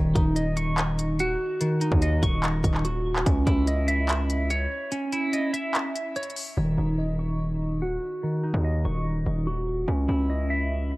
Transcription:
0.00 0.15 D#1 loud
0.00 1.19 D#3 medium
0.15 1.36 D#1 loud
0.15 1.40 D#4 medium
0.15 kick loud
0.15 closed hi-hat medium
0.36 1.60 D#5 medium
0.36 closed hi-hat medium
0.57 1.81 C#6 loud
0.57 closed hi-hat medium
0.78 clap loud
0.78 closed hi-hat medium
0.99 closed hi-hat medium
1.19 2.44 F#4 loud
1.19 closed hi-hat medium
1.61 2.85 D#3 medium
1.61 closed hi-hat medium
1.81 3.05 D#4 medium
1.81 closed hi-hat medium
1.92 2.22 D#2 loud
1.92 kick loud
2.02 3.26 D#5 medium
2.02 closed hi-hat medium
2.23 2.62 D#1 loud
2.23 3.26 C#6 loud
2.23 kick loud
2.23 closed hi-hat medium
2.43 clap loud
2.43 closed hi-hat medium
2.64 3.24 D#1 loud
2.64 kick loud
2.64 closed hi-hat medium
2.74 clap medium
2.85 3.26 F#4 loud
2.85 closed hi-hat medium
3.16 clap loud
3.26 3.46 C#2 loud
3.26 4.50 C#4 medium
3.26 kick loud
3.26 closed hi-hat medium
3.46 4.67 C#2 loud
3.46 4.71 E4 medium
3.46 kick loud
3.46 closed hi-hat medium
3.67 4.50 D#5 medium
3.67 closed hi-hat medium
3.88 5.12 E5 loud
3.88 closed hi-hat medium
4.09 clap loud
4.09 closed hi-hat medium
4.30 closed hi-hat medium
4.50 5.75 C#5 loud
4.50 closed hi-hat medium
4.92 6.16 C#4 loud
4.92 closed hi-hat medium
5.12 6.37 E4 medium
5.12 closed hi-hat medium
5.33 5.53 D#5 medium
5.33 closed hi-hat medium
5.53 6.57 E5 loud
5.53 closed hi-hat medium
5.74 clap loud
5.74 closed hi-hat medium
5.95 closed hi-hat medium
6.16 6.57 C#5 loud
6.16 closed hi-hat medium
6.23 closed hi-hat medium
6.30 closed hi-hat soft
6.36 open hi-hat medium
6.57 6.77 D#1 loud
6.57 7.81 D#3 medium
6.77 7.98 D#1 loud
6.77 8.02 D#4 medium
6.98 8.23 D#5 medium
7.19 8.43 C#6 medium
7.82 9.06 F#4 medium
8.23 9.47 D#3 medium
8.43 9.68 D#4 medium
8.54 8.84 D#2 loud
8.64 9.88 D#5 medium
8.85 9.24 D#1 loud
8.85 9.88 C#6 medium
9.26 9.86 D#1 loud
9.47 9.88 F#4 medium
9.88 10.08 C#2 loud
9.88 10.98 C#4 medium
10.09 10.98 C#2 loud
10.09 10.98 E4 medium
10.30 10.98 D#5 medium
10.50 10.98 E5 medium

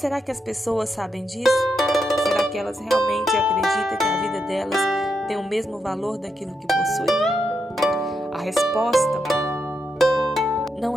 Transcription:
0.00 0.38 C3 soft
1.46 1.78 C5 medium
1.79 3.98 D3 soft
1.79 1.86 D5 medium
1.88 1.93 D5 medium
1.94 2.00 D5 medium
2.02 2.09 D5 medium
2.10 2.16 D5 medium
2.18 2.24 D5 soft
2.25 2.30 D5 medium
2.31 2.37 D5 soft
2.39 2.45 D5 medium
2.91 3.24 C5 medium
3.27 3.61 A4 medium
3.63 3.97 G4 medium
4.00 4.70 A4 medium
4.72 7.01 G3 soft
4.72 5.47 G4 soft
6.69 7.02 G5 medium
7.08 7.30 D5 medium
7.30 7.76 F5 medium
7.78 9.24 D3 soft
7.82 8.50 D5 medium
8.56 8.88 D5 medium
8.93 9.24 C5 medium
9.25 10.68 D3 soft
9.30 9.95 D5 medium
10.01 10.32 C5 medium
10.36 10.68 A4 medium

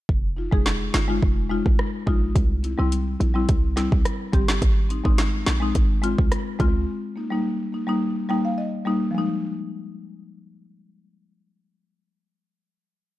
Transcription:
0.09 0.49 F1 loud
0.09 kick loud
0.37 0.43 D#4 medium
0.37 0.44 F4 loud
0.51 0.90 F1 medium
0.51 0.63 G#3 medium
0.51 0.63 D#4 medium
0.51 0.63 G#4 medium
0.51 kick medium
0.66 snare loud
0.93 1.20 G1 medium
0.93 0.99 D#4 medium
0.93 1.00 F4 medium
0.93 snare loud
1.08 1.19 G#3 medium
1.08 1.20 D#4 medium
1.08 1.20 F4 medium
1.23 1.62 F1 loud
1.23 kick loud
1.50 1.62 G#3 medium
1.50 1.62 D#4 medium
1.50 1.63 F4 medium
1.66 1.78 G#1 medium
1.66 kick medium
1.79 cross-stick medium
2.07 2.33 A#1 medium
2.07 2.19 G#3 medium
2.07 2.19 D#4 medium
2.07 2.20 F4 medium
2.07 kick medium
2.35 2.75 C2 loud
2.35 kick loud
2.35 closed hi-hat medium
2.63 2.69 C4 medium
2.63 2.70 E4 loud
2.63 closed hi-hat soft
2.78 3.17 C2 medium
2.78 2.89 G3 medium
2.78 2.89 C4 medium
2.78 2.90 E4 medium
2.92 closed hi-hat medium
3.19 3.46 A#1 medium
3.19 3.26 C4 medium
3.19 3.27 E4 medium
3.19 closed hi-hat soft
3.34 3.45 G3 medium
3.34 3.46 C4 medium
3.34 3.46 E4 medium
3.49 3.88 C2 loud
3.49 kick loud
3.49 closed hi-hat medium
3.76 3.88 G3 medium
3.76 3.89 C4 medium
3.76 3.89 E4 medium
3.76 snare medium
3.76 closed hi-hat medium
3.92 4.04 C2 medium
3.92 kick loud
4.05 cross-stick medium
4.05 closed hi-hat medium
4.33 4.59 G1 medium
4.33 4.45 G3 medium
4.33 4.46 C4 medium
4.33 4.46 G4 medium
4.33 kick loud
4.33 closed hi-hat soft
4.48 snare loud
4.62 5.01 G#1 loud
4.62 kick loud
4.62 closed hi-hat medium
4.89 4.96 C4 medium
4.89 4.97 D#4 loud
4.89 closed hi-hat soft
5.04 5.43 G#1 medium
5.04 5.15 G#3 medium
5.04 5.16 C4 medium
5.04 5.16 D#4 medium
5.04 kick loud
5.18 snare loud
5.18 closed hi-hat medium
5.45 5.73 A#1 medium
5.45 5.52 C4 medium
5.45 5.53 D#4 medium
5.45 snare loud
5.45 closed hi-hat soft
5.60 5.72 G#3 medium
5.60 5.72 C4 medium
5.60 5.73 D#4 medium
5.75 6.15 G#1 loud
5.75 kick loud
5.75 closed hi-hat medium
6.02 6.15 G#3 medium
6.02 6.15 C4 medium
6.02 6.16 F4 medium
6.02 closed hi-hat medium
6.18 6.31 C2 medium
6.18 kick loud
6.32 cross-stick medium
6.32 closed hi-hat medium
6.59 6.86 C#2 medium
6.59 6.71 G#3 medium
6.59 6.72 C4 medium
6.59 6.72 F4 loud
6.59 kick loud
6.59 closed hi-hat soft
7.16 7.22 A#3 medium
7.16 7.23 D#4 loud
7.30 7.42 G3 medium
7.30 7.42 A#3 medium
7.30 7.43 D#4 medium
7.72 7.79 A#3 medium
7.72 7.80 D#4 medium
7.87 7.98 G3 medium
7.87 7.99 A#3 medium
7.87 7.99 D#4 medium
8.29 8.41 G3 medium
8.29 8.42 A#3 medium
8.29 8.42 D#4 medium
8.29 8.44 G5 medium
8.45 8.57 F5 medium
8.58 9.11 D#5 medium
8.85 8.98 G3 medium
8.85 8.98 A#3 medium
8.85 8.99 D#4 medium
9.11 12.42 F3 medium
9.11 12.46 G#3 medium
9.18 12.49 D#4 medium

